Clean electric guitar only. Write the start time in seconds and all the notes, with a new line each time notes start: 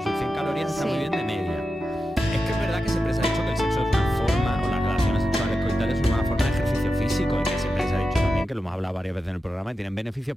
0.06 G4
1.13 F#4
2.18 E4
3.24 E4
3.60 A4
3.94 G4
4.29 F#4
5.05 E4
5.34 E4
6.41 D4
7.47 D4
7.79 F#4
8.16 E4